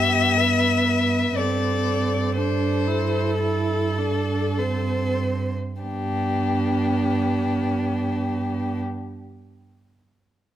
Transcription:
0.00 1.32 G2 medium
0.00 1.34 B3 soft
0.00 0.38 G4 medium
0.00 1.38 E5 medium
0.37 0.86 B4 soft
0.87 1.39 B4 soft
1.36 5.52 G2 soft
1.36 2.39 C4 soft
1.36 2.36 A4 soft
1.36 2.35 D5 medium
2.36 2.88 D4 soft
2.36 4.59 A4 soft
2.36 3.38 C5 medium
2.87 3.40 E4 soft
3.40 4.00 E4 soft
3.40 5.17 A4 medium
3.98 4.60 D4 soft
4.58 5.56 C4 soft
4.58 5.56 C5 soft
5.81 8.81 G2 soft
5.81 8.81 B3 soft
5.81 8.80 D4 soft
5.81 8.79 G4 soft

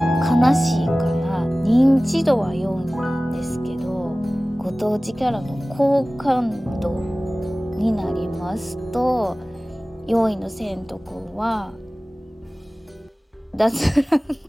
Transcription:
0.00 0.83 A1 soft
0.00 0.42 E2 soft
0.00 0.42 F#2 soft
0.00 0.90 E3 soft
0.00 0.91 C4 soft
0.00 0.87 E5 medium
0.00 0.41 F#5 medium
0.00 0.42 G#5 medium
0.00 0.91 A5 medium
0.00 0.91 B5 medium
0.00 0.90 C6 medium
0.41 0.86 E2 soft
0.41 0.87 F#5 medium
0.87 6.62 E2 soft
0.87 5.93 G#4 soft
0.87 5.92 B4 soft
0.87 5.96 E5 medium
1.37 2.18 B2 soft
1.86 2.72 G#3 soft
2.41 3.26 B2 soft
2.93 3.81 B3 soft
2.93 6.62 G#5 soft
2.97 6.64 B5 soft
2.97 6.65 D#6 soft
3.03 6.67 F#6 soft
3.50 4.41 B2 soft
4.05 5.02 G#3 soft
4.67 5.70 B2 soft
5.28 5.97 C#3 soft
5.97 6.66 B2 soft
6.66 10.36 E1 soft
6.66 10.35 B1 soft
8.02 11.71 E4 soft
8.02 11.73 F#4 soft
8.02 11.74 G#4 soft

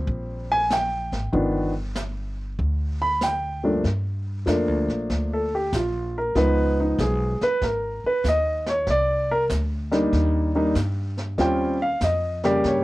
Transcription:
0.00 0.57 F3 medium
0.00 0.58 G3 medium
0.00 0.58 A#3 medium
0.00 0.58 C4 medium
0.07 1.08 A#1 loud
0.07 brush sweep soft
0.07 kick soft
0.52 0.70 G#5 loud
0.70 1.72 G5 medium
0.70 snare medium
0.70 hi-hat pedal medium
1.12 1.31 G#1 medium
1.12 snare soft
1.32 2.55 G1 medium
1.32 1.71 D#3 medium
1.32 1.71 F3 soft
1.32 1.71 B3 medium
1.32 1.72 D4 medium
1.32 brush sweep medium
1.32 kick soft
1.95 snare medium
1.95 hi-hat pedal medium
2.59 3.80 D2 medium
2.59 brush sweep soft
2.59 kick soft
3.02 3.21 B5 medium
3.21 3.71 G5 medium
3.21 snare medium
3.21 hi-hat pedal medium
3.63 3.82 G2 medium
3.63 3.82 F3 medium
3.63 3.82 A3 medium
3.63 3.83 A#3 soft
3.63 3.83 D4 medium
3.84 4.45 G2 medium
3.84 brush sweep soft
3.84 kick soft
3.84 snare soft
4.46 4.68 F2 medium
4.46 5.43 F3 medium
4.46 5.44 A3 medium
4.46 5.44 A#3 medium
4.46 5.44 D4 medium
4.46 kick soft
4.46 snare medium
4.46 hi-hat pedal soft
4.68 4.88 D2 medium
4.89 5.08 A#1 medium
4.89 snare soft
5.10 5.71 D2 medium
5.10 brush sweep soft
5.10 kick soft
5.10 snare soft
5.33 5.53 A4 medium
5.55 5.74 G4 medium
5.73 6.34 A#1 medium
5.73 6.15 F4 medium
5.73 kick soft
5.73 snare medium
5.73 hi-hat pedal medium
6.18 6.36 A#4 medium
6.35 6.96 C#2 medium
6.35 7.32 F3 medium
6.35 7.33 G#3 medium
6.35 7.33 B3 medium
6.35 6.79 D#4 medium
6.35 6.78 B4 medium
6.35 brush sweep soft
6.35 kick soft
6.35 snare soft
6.80 6.99 D#4 medium
6.99 7.38 B1 loud
6.99 7.41 G#4 medium
6.99 kick soft
6.99 snare medium
6.99 hi-hat pedal medium
7.41 7.62 B4 loud
7.41 muted upright bass stroke soft
7.41 snare soft
7.61 8.01 G#1 medium
7.61 8.04 A#4 medium
7.61 brush sweep soft
7.61 kick soft
7.61 snare soft
8.04 8.25 B4 medium
8.04 muted upright bass stroke soft
8.24 8.85 D#2 medium
8.24 kick soft
8.24 snare medium
8.24 hi-hat pedal medium
8.28 8.67 D#5 medium
8.66 8.88 C#5 medium
8.66 snare soft
8.87 9.48 C2 medium
8.87 9.30 D5 loud
8.87 brush sweep soft
8.87 kick soft
8.87 snare soft
9.31 9.43 A#4 medium
9.49 10.11 D2 medium
9.49 kick soft
9.49 snare medium
9.49 hi-hat pedal medium
9.91 10.51 G3 medium
9.91 10.51 A#3 medium
9.91 10.51 D4 medium
9.91 10.51 D#4 medium
9.91 snare soft
10.13 10.74 D#2 medium
10.13 brush sweep soft
10.13 kick soft
10.13 snare soft
10.55 10.74 G3 medium
10.55 10.74 A#3 medium
10.55 10.74 D4 medium
10.55 10.74 D#4 medium
10.75 11.36 G2 medium
10.75 kick soft
10.75 snare medium
10.75 hi-hat pedal medium
11.18 snare soft
11.38 11.99 D#2 medium
11.38 11.76 G3 medium
11.38 11.77 C4 medium
11.38 11.77 C#4 medium
11.38 11.77 F4 medium
11.38 11.81 G5 medium
11.38 brush sweep soft
11.38 kick soft
11.38 snare soft
11.82 12.01 F5 medium
12.01 12.62 F2 medium
12.01 12.44 D#5 medium
12.01 kick soft
12.01 snare medium
12.01 hi-hat pedal medium
12.44 12.84 C#3 medium
12.44 12.84 G3 medium
12.44 12.84 A#3 medium
12.44 12.84 G4 medium
12.44 12.64 D5 medium
12.44 snare soft
12.64 12.84 G2 medium
12.64 12.84 C#5 medium
12.64 brush sweep soft
12.64 kick soft
12.64 snare soft

